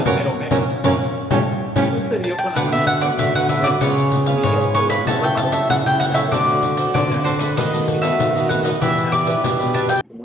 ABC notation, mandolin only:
X:1
M:4/4
L:1/16
Q:1/4=96
K:Amix
V:1 name="Mandolin"
z12 z2 a g | [K:D] f e f d e f e d c4 c2 c' b | a g a e f g f e d4 d2 =c B | ^d3 e3 f2 e2 =d4 a g |]